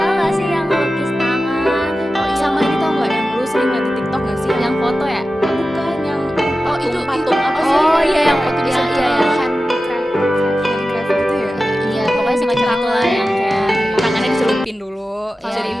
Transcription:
0.00 0.19 C2 medium
0.00 0.19 C3 soft
0.00 2.57 C3 medium
0.00 0.70 G3 medium
0.00 10.11 C4 medium
0.00 0.70 E4 soft
0.00 2.57 E4 medium
0.00 0.46 G4 medium
0.00 0.68 G4 medium
0.00 2.61 A4 soft
0.00 0.66 B4 medium
0.00 0.71 C5 medium
0.23 0.67 D2 medium
0.46 0.75 F4 medium
0.70 2.09 C2 medium
0.70 1.61 G3 medium
0.70 1.61 E4 soft
0.70 1.19 E4 medium
0.70 2.59 A4 medium
0.70 1.61 C5 medium
1.20 2.17 E4 medium
1.65 2.55 G3 medium
1.65 2.56 E4 medium
1.65 2.56 B4 medium
2.15 2.61 G4 medium
2.60 3.98 A1 medium
2.60 3.98 A2 medium
2.60 3.50 G3 medium
2.60 6.33 A3 medium
2.60 3.50 C4 soft
2.60 6.33 G4 medium
2.60 3.10 G4 medium
2.60 3.50 A4 medium
3.10 5.87 A4 medium
3.54 4.44 G3 medium
3.54 4.44 C4 medium
3.54 4.45 B4 medium
4.02 4.46 G1 medium
4.49 5.39 A1 medium
4.49 5.38 G3 medium
4.49 5.38 C4 medium
4.49 5.39 A4 medium
5.42 5.87 G1 medium
5.42 6.32 G3 medium
5.42 6.32 C4 medium
5.42 6.32 E4 medium
5.90 6.34 G1 medium
6.37 7.78 F1 medium
6.37 7.26 F3 medium
6.37 10.11 F3 medium
6.37 7.27 D#4 medium
6.37 10.11 D#4 medium
6.37 10.11 A4 medium
6.37 7.27 A4 medium
6.37 7.28 A4 medium
7.30 8.20 F3 medium
7.30 8.21 D#4 medium
7.30 8.21 G4 medium
7.30 8.28 G4 medium
7.78 8.22 G1 medium
8.25 9.63 F1 medium
8.25 9.15 F3 medium
8.25 9.15 D#4 soft
8.25 8.74 F4 medium
8.25 9.16 A4 medium
8.75 9.22 F4 medium
9.19 10.10 F3 medium
9.19 10.10 D#4 medium
9.19 10.10 A4 medium
9.19 9.35 A4 medium
9.70 10.60 B4 medium
10.14 11.53 G1 medium
10.14 11.53 G2 soft
10.14 11.04 G3 medium
10.14 12.04 B3 medium
10.14 11.05 D4 medium
10.14 12.04 D4 medium
10.14 12.03 G4 medium
10.14 10.21 A4 soft
10.22 11.09 B4 medium
10.65 11.55 B4 medium
11.09 12.00 G3 medium
11.09 12.00 D4 medium
11.09 12.01 D5 medium
11.58 12.02 F1 medium
11.58 12.08 A4 medium
12.05 12.52 B4 medium
12.05 high tom soft
12.53 13.49 B4 medium
12.53 mid tom medium
13.02 13.64 G3 medium
13.02 13.70 G4 medium
13.02 mid tom medium
13.27 mid tom medium
13.51 floor tom medium
13.69 14.44 A3 medium
13.69 14.48 A4 medium
13.75 floor tom medium
13.97 14.64 A1 medium
13.97 14.64 A2 medium
13.97 14.64 C3 medium
13.97 14.64 G3 medium
13.97 14.64 A3 medium
13.97 14.64 C4 medium
13.97 14.64 G4 medium
13.97 14.64 A4 medium
13.97 kick loud
13.97 floor tom loud
13.97 crash medium
14.49 14.64 C4 medium
14.49 14.64 C5 loud

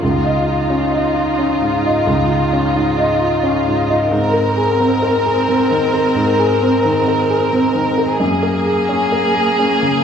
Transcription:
0.01 2.03 C#2 soft
0.01 4.13 D#4 medium
0.01 4.07 F4 medium
0.24 0.61 D#5 soft
0.47 0.83 F4 soft
0.70 1.06 C#4 soft
0.92 1.29 D#5 soft
1.14 1.51 F4 soft
1.39 1.75 C#4 soft
1.62 1.98 G#2 soft
1.85 2.21 D#5 soft
2.07 4.07 C#2 medium
2.30 2.66 F4 soft
2.53 2.89 C#4 soft
2.75 3.11 G#2 medium
2.98 3.34 D#5 medium
3.21 3.57 F4 soft
3.43 3.80 C#4 medium
3.66 4.03 G#2 soft
3.88 4.11 D#5 medium
4.11 6.12 G#2 medium
4.11 8.21 C4 medium
4.11 8.16 A#4 medium
4.34 4.70 A#4 soft
4.57 4.93 G#4 soft
4.80 5.16 C4 medium
5.02 5.39 A#4 medium
5.25 5.61 G#4 medium
5.48 5.84 C4 medium
5.70 6.07 D#3 soft
5.94 6.30 A#4 soft
6.15 8.16 G#2 medium
6.39 6.75 G#4 medium
6.62 6.98 C4 medium
6.85 7.21 D#3 medium
7.08 7.44 A#4 medium
7.30 7.66 G#4 medium
7.53 7.89 C4 medium
7.75 8.11 D#3 soft
7.98 8.20 A#4 medium
8.20 10.03 F#2 medium
8.20 10.03 A#3 medium
8.20 10.03 G#4 medium
8.43 8.79 A#4 medium
8.66 9.03 G#4 soft
8.89 9.26 C#4 soft
9.12 9.49 A#4 soft
9.35 9.72 G#4 soft
9.59 9.96 C#4 soft
9.83 10.03 C#3 soft

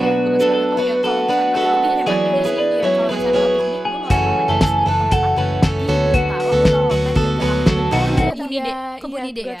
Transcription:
0.00 0.40 B2 medium
0.00 2.06 F#3 medium
0.00 0.42 B3 medium
0.00 0.40 D4 medium
0.00 0.40 F#4 medium
0.00 0.39 F#4 medium
0.00 0.39 B4 medium
0.00 1.01 B4 loud
0.40 0.76 B3 soft
0.40 0.77 D4 soft
0.40 0.78 F#4 soft
0.40 0.52 A4 medium
0.40 0.78 B4 soft
0.54 0.78 A4 medium
0.77 1.02 B3 medium
0.77 1.03 D4 medium
0.77 1.03 F#4 medium
0.77 1.03 B4 medium
0.77 1.04 B4 medium
1.03 1.27 B3 medium
1.03 1.28 D4 medium
1.03 1.29 F#4 medium
1.03 1.29 A4 medium
1.03 1.29 B4 medium
1.03 2.09 F#5 loud
1.29 1.54 B3 medium
1.29 1.55 D4 medium
1.29 1.55 F#4 medium
1.29 1.55 B4 medium
1.29 1.56 B4 medium
1.55 2.06 B3 soft
1.55 2.07 D4 medium
1.55 2.07 F#4 medium
1.55 2.03 A4 medium
1.55 2.07 B4 medium
2.06 2.45 E3 medium
2.06 2.45 F#3 medium
2.06 2.45 B3 medium
2.06 2.45 E4 medium
2.06 2.43 G#4 medium
2.06 2.44 G#4 medium
2.06 2.34 D5 medium
2.33 2.61 C#5 medium
2.45 2.83 B3 soft
2.45 2.83 E4 soft
2.45 2.83 G#4 soft
2.45 2.57 B4 medium
2.58 2.83 B4 medium
2.58 2.86 D5 medium
2.83 3.08 F#3 medium
2.83 3.09 B3 medium
2.83 3.09 E4 medium
2.83 3.10 G#4 medium
2.83 3.09 C#5 medium
3.09 3.32 F#3 medium
3.09 3.33 B3 medium
3.09 3.34 E4 medium
3.09 3.35 G#4 medium
3.09 3.34 B4 medium
3.09 3.82 B4 medium
3.33 3.57 F#3 medium
3.33 3.58 B3 medium
3.33 3.59 E4 medium
3.33 3.59 G#4 medium
3.33 3.60 C#5 medium
3.58 4.10 F#3 medium
3.58 4.10 B3 soft
3.58 4.10 E4 medium
3.58 4.11 G#4 medium
3.58 3.85 B4 medium
3.85 4.11 G#4 medium
4.10 4.31 F#1 medium
4.10 4.49 F#2 medium
4.10 4.49 C#3 medium
4.10 4.49 E3 medium
4.10 4.48 A3 medium
4.10 4.48 C#4 medium
4.10 4.47 F#4 medium
4.10 4.47 A4 medium
4.10 4.58 G#5 medium
4.10 kick loud
4.10 closed hi-hat medium
4.48 4.59 F#1 medium
4.48 4.85 E3 soft
4.48 4.86 A3 soft
4.48 4.86 C#4 soft
4.48 4.87 A4 soft
4.48 4.60 A4 medium
4.61 4.82 F#1 medium
4.61 4.87 A4 medium
4.61 4.85 G#5 medium
4.61 kick medium
4.61 snare medium
4.61 closed hi-hat medium
4.86 5.08 F#1 medium
4.86 5.10 E3 medium
4.86 5.11 A3 medium
4.86 5.12 C#4 medium
4.86 5.12 A4 medium
4.86 5.12 B4 medium
4.86 5.14 A5 medium
5.11 5.33 F#1 medium
5.11 5.35 E3 soft
5.11 5.36 A3 medium
5.11 5.37 C#4 medium
5.11 5.38 A4 medium
5.11 5.37 A4 medium
5.11 5.63 F#5 medium
5.11 kick loud
5.11 closed hi-hat medium
5.37 5.58 F#1 medium
5.37 5.62 E3 medium
5.37 5.62 A3 medium
5.37 5.63 C#4 medium
5.37 5.64 A4 medium
5.37 5.63 B4 medium
5.62 5.84 F#1 medium
5.62 5.87 E3 soft
5.62 5.88 A3 medium
5.62 5.88 C#4 medium
5.62 6.11 A4 medium
5.62 5.88 A4 medium
5.62 kick medium
5.62 snare medium
5.62 closed hi-hat medium
5.88 6.30 D2 medium
5.88 6.52 D3 medium
5.88 6.89 F#3 medium
5.88 6.53 B3 medium
5.88 6.52 F#4 medium
5.88 6.51 A4 medium
5.88 6.16 C#5 loud
6.14 6.50 F#4 medium
6.14 7.67 B4 loud
6.14 kick loud
6.14 closed hi-hat medium
6.40 open hi-hat medium
6.52 6.63 D2 medium
6.52 6.90 B3 soft
6.52 6.90 F#4 soft
6.52 6.90 A4 soft
6.52 6.65 A4 medium
6.65 6.86 D2 medium
6.65 6.90 A4 medium
6.65 kick loud
6.65 snare medium
6.65 closed hi-hat medium
6.90 7.12 D2 medium
6.90 7.14 F#3 medium
6.90 7.14 B3 medium
6.90 7.15 F#4 medium
6.90 7.16 A4 medium
6.90 7.16 B4 medium
6.90 open hi-hat medium
7.15 7.37 D2 medium
7.15 7.39 F#3 medium
7.15 7.40 B3 medium
7.15 7.41 F#4 medium
7.15 7.42 A4 medium
7.15 7.41 A4 medium
7.15 kick loud
7.15 closed hi-hat medium
7.40 7.63 D2 medium
7.40 7.65 F#3 medium
7.40 7.66 B3 medium
7.40 7.66 F#4 medium
7.40 7.67 A4 medium
7.40 7.67 B4 medium
7.40 open hi-hat medium
7.66 7.88 D2 medium
7.66 7.91 F#3 medium
7.66 7.91 B3 medium
7.66 7.93 F#4 medium
7.66 7.93 A4 medium
7.66 7.92 A4 medium
7.66 kick medium
7.66 snare medium
7.66 closed hi-hat medium
7.91 8.31 B1 medium
7.91 8.31 B2 medium
7.91 8.31 D#3 medium
7.91 8.31 F#3 medium
7.91 8.31 B3 medium
7.91 8.31 D#4 medium
7.91 8.17 F#4 medium
7.91 8.31 A4 medium
7.91 open hi-hat medium
8.17 8.31 F#4 medium
8.17 8.31 A4 medium
8.17 kick loud
8.17 closed hi-hat medium

